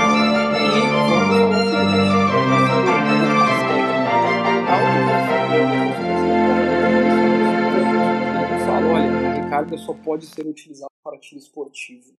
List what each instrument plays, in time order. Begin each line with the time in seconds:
Already playing: cello section D2, double bass section D2, viola section D5, violin section D6
0.15 violin section A4 F5 E6
0.34 violin section A4 F5 F6
0.52 double bass section D2, cello section D2, violin section A4 F5 E6
0.73 violin section A4 F5 D6
0.92 violin section A4 F5 C6
1.12 double bass section G1, cello section G2, viola section A#4, violin section A#4 F5 D6
1.31 violin section A#4 F5 E6
1.51 violin section A#4 F5 F6
1.70 double bass section G1, cello section G2, violin section A#4 F5 E6, viola section D5
1.91 violin section A#4 F5
2.09 violin section A#4 F5 D6
2.29 double bass section C2, cello section C3, violin section A#4 E5 C6, viola section C5
2.48 violin section A#4 E5 D6
2.67 violin section A#4 E5 E6
2.87 double bass section D2, cello section D3, violin section A4 F5 D6
3.07 violin section A4 F5 E6
3.27 violin section A4 F5 D6
3.47 double bass section C2, cello section C3, violin section A4 E5 C6, viola section E5
3.67 violin section A4 E5 G5
3.87 violin section A4 E5 A5
4.06 double bass section A#1, cello section A#2, violin section G4 F5 A#5, viola section D5
4.25 violin section G4 F5 C6
4.45 violin section G4 F5 A#5
4.66 double bass section C2, cello section C3, violin section A4 F5 A5, viola section C5
4.85 violin section A4 F5
5.06 violin section A4 F5
5.27 double bass section C2, cello section C3, violin section A#4 E5 G5, viola section E5
5.49 violin section A#4 E5
5.72 violin section A#4 E5
5.93 double bass section F1, cello section F2, viola section A3 F4, violin section A4 C5 F5